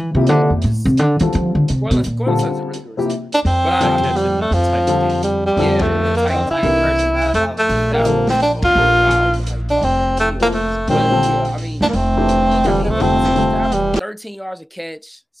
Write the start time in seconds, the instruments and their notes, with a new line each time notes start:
Already playing: upright bass E3
0.15 upright bass C3, grand piano C3 F3 A#3 E4 G4
0.27 upright bass D3, closed hi-hat
0.50 upright bass F2
0.62 upright bass A2, closed hi-hat
0.85 upright bass C3
0.97 upright bass D3, closed hi-hat
1.20 grand piano D3 G3 C4 F4 A4, upright bass E3, closed hi-hat
1.33 upright bass F3, closed hi-hat
1.55 upright bass D3
1.68 upright bass C3, closed hi-hat
1.91 upright bass B2, closed hi-hat
2.04 upright bass A#2, closed hi-hat
2.26 grand piano D3 G3 C4 F4 A4
2.39 closed hi-hat
2.74 closed hi-hat
2.97 grand piano C3 F3 A#3 E4 G4
3.10 closed hi-hat
3.32 tenor saxophone D4, closed hi-hat
3.45 upright bass F2, tenor saxophone C4, open hi-hat
3.80 grand piano D3 G3 C4 F4 A4, closed hi-hat
4.03 open hi-hat
4.16 tenor saxophone G3, open hi-hat
4.41 tenor saxophone A3
4.51 upright bass F2, tenor saxophone F3, open hi-hat
4.87 grand piano D3 G3 C4 F4 A4, closed hi-hat
5.10 open hi-hat
5.23 tenor saxophone G3, closed hi-hat
5.46 tenor saxophone G3
5.57 upright bass F2, grand piano D3 G3 C4 F4 A4, open hi-hat
5.79 tenor saxophone A3, kick, ride
6.15 tenor saxophone A#3, open hi-hat
6.28 tenor saxophone C4, open hi-hat
6.50 tenor saxophone E4, muted upright bass stroke
6.63 upright bass C2, grand piano E3 D4 G4 A4 A#4, open hi-hat
6.99 closed hi-hat
7.22 open hi-hat
7.34 upright bass F2, tenor saxophone A3, closed hi-hat
7.57 tenor saxophone A3, open hi-hat
7.69 upright bass A#1, open hi-hat
7.93 tenor saxophone A#3
8.05 grand piano D3 G3 C4 F4 A4, closed hi-hat
8.27 tenor saxophone C4, snare, open hi-hat
8.40 tenor saxophone D4, open hi-hat
8.62 upright bass F2, tenor saxophone F4, kick, ride
8.75 upright bass A#1, grand piano F3 D4 G4 A4 A#4
9.11 closed hi-hat
9.34 open hi-hat
9.47 closed hi-hat
9.69 tenor saxophone D4, open hi-hat
9.81 upright bass F1, tenor saxophone C4, open hi-hat
10.17 tenor saxophone A3, closed hi-hat
10.40 grand piano F3 A#3 E4 A4 C5, tenor saxophone A#3, open hi-hat
10.52 tenor saxophone A3, open hi-hat
10.87 upright bass A#1, grand piano D#3 G#3 C#4 F#4 A#4, tenor saxophone C4, open hi-hat
11.11 grand piano D3 G3 C4 F4 A4
11.23 closed hi-hat
11.45 open hi-hat
11.58 open hi-hat
11.81 upright bass F#1, bass clarinet A#3, tenor saxophone D4, snare
11.89 bass clarinet G3, tenor saxophone A#3
11.93 upright bass F1, bass clarinet A3, tenor saxophone C4, open hi-hat
12.17 grand piano E3 D4 G4 A4 C5
12.29 closed hi-hat
12.51 open hi-hat
12.64 grand piano D3 G3 C4 F4 A4, bass clarinet E3, tenor saxophone G3, open hi-hat
12.83 upright bass C2, bass clarinet E3, tenor saxophone G#3
12.90 bass clarinet F3, tenor saxophone A3
13.00 upright bass F1, grand piano D3 G3 C4 F4 A4, bass clarinet A3, tenor saxophone C4, open hi-hat
13.23 snare
13.35 grand piano D3 G3 C4 F4 A4, open hi-hat
13.72 bass clarinet E3, tenor saxophone G3, closed hi-hat
13.94 bass clarinet E3, tenor saxophone G3, snare, ride